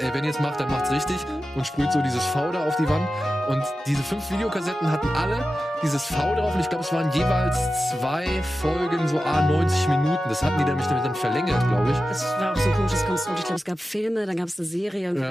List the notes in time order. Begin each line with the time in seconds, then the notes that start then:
Already playing: D#4 A#4 D#5 F#5
0.25 B4
0.32 D#4 A#4 D#5 F#5
0.53 G#4
0.69 C#2 F#4 G#4 C#5 F#5
1.06 C#2 F4 G#4 C#5 F5
1.42 F4 G#4 C#5 F5
1.60 G#4 C#5 F5
1.78 F#2 F#4 A#4 C#5 F#5
2.15 F#4 A#4 C#5 F#5
2.34 A#4 C#5 F#5
2.41 G#4
2.50 F#4 A#4 C#5 F#5
2.69 A#4 C#5 F#5
2.86 G#2 F#4 G#4 C5 D#5
3.22 F#4 G#4 C5 D#5
3.42 G#4 C5 D#5
3.60 F#4 G#4 C5 D#5
3.77 G#4 C5 D#5
3.94 C#2 F4 G#4 C#5 F5
4.31 D#4 F4 G#4 C#5 F5
4.49 G#4 C#5 F5
4.59 F4
4.66 F4 G#4 C#5 F5
4.84 G#4 C#5 F5
5.01 A#1 D4 A#4 D5 F5
5.38 D4 A#4 D5 F5
5.45 D#5
5.52 D5
5.58 A#4 D5 F5
5.76 D4 A#4 D5 F5
5.95 A#4 D5 F5
6.10 D#2 F#4 A#4 D#5 F#5
6.47 F#4 A#4 D#5 F#5
6.74 B4
6.82 F#4 A#4 C#5 D#5 F#5
7.18 B1 F#4 B4 D#5 F#5
7.54 F#4 B4 D#5 F#5
7.90 F#4 B4 D#5 F#5
8.26 C#2 G#4 B4 C#5 F5
8.60 F#4 G#4 B4 C#5 F5
8.80 B4 C#5 F5
8.87 G#4
8.97 F4 G#4 B4 C#5 F5
9.16 B4 C#5 F5
9.24 F4
9.32 F#2 F#4 A#4 C#5 F#5
9.70 F#4 A#4 C#5 F#5
9.88 A#4 C#5 F#5
10.04 F#4 A#4 C#5 F#5
10.41 F#2 F#4 A#4 C#5 F#5
10.58 F#4
10.77 F#4 G#4 A#4 C#5 F#5
11.13 F#4 A#4 C#5 F#5
11.31 F4
11.48 B1 D#4 F#4 B4 D#5 F#5
11.54 G#4
11.61 F#4
11.76 G#4
11.85 D#4 B4 D#5 F#5
12.02 A#4
12.19 D#4 B4 D#5 F#5
12.55 G#1 D#4 G#4 B4 D#5
12.73 G#4
12.90 D#4 G#4 A#4 B4 D#5
13.10 G#4 B4 D#5
13.25 D#4 G#4 B4 D#5
13.44 F#4 G#4 B4 D#5